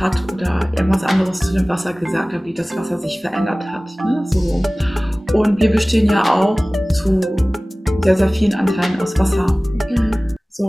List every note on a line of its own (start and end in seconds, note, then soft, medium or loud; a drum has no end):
0.12 0.25 G3 medium
0.12 0.26 B3 medium
0.12 0.26 F4 medium
0.12 kick loud
0.12 closed hi-hat medium
0.12 shaker medium
0.29 cross-stick medium
0.29 shaker medium
0.45 0.94 D2 loud
0.45 shaker medium
0.61 cross-stick loud
0.61 shaker medium
0.76 0.90 F3 medium
0.76 0.90 D4 medium
0.76 0.91 E4 loud
0.76 closed hi-hat medium
0.76 shaker soft
0.93 cross-stick loud
0.93 shaker medium
1.09 clap loud
1.09 shaker medium
1.25 shaker medium
1.41 1.66 B1 loud
1.41 1.54 F3 medium
1.41 1.55 D4 medium
1.41 1.55 G4 loud
1.41 kick loud
1.41 closed hi-hat medium
1.41 shaker soft
1.58 shaker medium
2.05 2.19 A3 medium
2.05 2.19 C4 medium
2.05 2.20 G4 loud
2.70 2.83 A3 medium
2.70 2.84 C4 medium
2.70 2.84 G4 loud
2.70 3.01 C5 medium
3.03 3.33 D5 medium
3.34 3.48 F3 medium
3.34 3.48 D4 medium
3.34 3.49 E4 medium
3.34 3.50 F5 medium
3.51 3.66 G5 medium
3.67 3.98 A5 medium
3.99 4.12 F3 medium
3.99 4.13 D4 medium
3.99 4.13 E4 loud
3.99 4.30 G5 medium
4.32 4.69 G1 loud
4.32 kick loud
4.32 crash loud
4.32 shaker medium
4.48 shaker medium
4.63 4.70 D4 medium
4.63 4.71 F4 medium
4.63 4.78 D5 medium
4.63 cross-stick medium
4.63 closed hi-hat medium
4.63 shaker medium
4.79 5.17 A1 medium
4.79 4.93 G3 medium
4.79 4.93 B3 medium
4.79 4.93 D4 medium
4.79 4.94 F4 medium
4.79 kick loud
4.79 shaker medium
4.96 cross-stick medium
4.96 shaker medium
5.12 shaker medium
5.27 5.41 G3 medium
5.27 5.41 B3 medium
5.27 5.42 D4 medium
5.27 5.42 F4 medium
5.27 5.43 B4 medium
5.27 kick medium
5.27 closed hi-hat medium
5.27 shaker medium
5.45 cross-stick loud
5.45 shaker medium
5.61 6.10 D2 loud
5.61 5.75 D5 medium
5.61 shaker medium
5.77 cross-stick loud
5.77 shaker medium
5.92 5.99 D4 medium
5.92 6.00 E4 medium
5.92 closed hi-hat medium
5.92 shaker medium
6.08 6.22 F3 medium
6.08 6.22 A3 medium
6.08 6.23 D4 medium
6.08 6.23 E4 medium
6.08 6.23 A4 medium
6.08 cross-stick medium
6.08 shaker medium
6.25 clap loud
6.25 shaker medium
6.42 6.56 A4 medium
6.42 shaker medium
6.57 6.82 B1 loud
6.57 6.70 F3 medium
6.57 6.71 A3 medium
6.57 6.71 D4 medium
6.57 6.71 E4 medium
6.57 kick medium
6.57 closed hi-hat medium
6.57 shaker soft
6.74 6.88 D5 medium
6.74 shaker medium
6.90 7.14 A1 loud
6.90 kick loud
6.90 shaker medium
7.06 shaker medium
7.21 7.28 C4 medium
7.21 7.29 E4 medium
7.21 7.37 C5 medium
7.21 closed hi-hat medium
7.21 shaker medium
7.38 7.51 C2 medium
7.38 7.51 G3 medium
7.38 7.51 A3 medium
7.38 7.52 C4 medium
7.38 7.52 E4 medium
7.38 kick loud
7.38 shaker medium
7.54 cross-stick medium
7.54 shaker medium
7.71 shaker medium
7.86 8.11 E2 medium
7.86 7.99 G3 medium
7.86 8.00 A3 medium
7.86 8.00 C4 medium
7.86 8.00 E4 medium
7.86 8.01 A4 medium
7.86 kick medium
7.86 closed hi-hat medium
7.86 shaker medium
8.03 cross-stick loud
8.03 shaker medium
8.19 8.44 D2 loud
8.19 8.33 A4 medium
8.19 shaker medium
8.35 shaker medium
8.50 8.57 D4 medium
8.50 8.58 E4 medium
8.50 closed hi-hat medium
8.50 shaker soft
8.67 8.80 F3 medium
8.67 8.80 A3 medium
8.67 8.81 D4 medium
8.67 8.81 F4 medium
8.67 8.82 G4 medium
8.67 cross-stick medium
8.67 shaker medium
8.83 cross-stick loud
8.83 clap loud
8.83 shaker medium
9.00 9.14 A4 medium
9.00 shaker medium
9.15 9.40 C2 medium
9.15 9.28 F3 medium
9.15 9.29 A3 medium
9.15 9.29 D4 medium
9.15 9.29 E4 medium
9.15 kick medium
9.15 closed hi-hat medium
9.15 shaker soft
9.32 9.46 G4 medium
9.32 shaker medium
9.48 9.85 G1 loud
9.48 kick loud
9.48 shaker medium
9.64 shaker medium
9.80 9.87 D4 medium
9.80 9.87 F4 medium
9.80 9.94 D5 medium
9.80 cross-stick medium
9.80 closed hi-hat medium
9.80 shaker medium
9.96 10.33 A1 medium
9.96 10.09 G3 medium
9.96 10.09 B3 medium
9.96 10.10 D4 medium
9.96 10.10 E4 medium
9.96 kick loud
9.96 shaker medium
10.13 cross-stick medium
10.13 shaker medium
10.29 shaker medium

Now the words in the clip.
hat oder irgendwas anderes zu dem Wasser gesagt hat, wie das Wasser sich verändert hat. Ne? So. Und wir bestehen ja auch zu sehr, sehr vielen Anteilen aus Wasser. Mhm. So,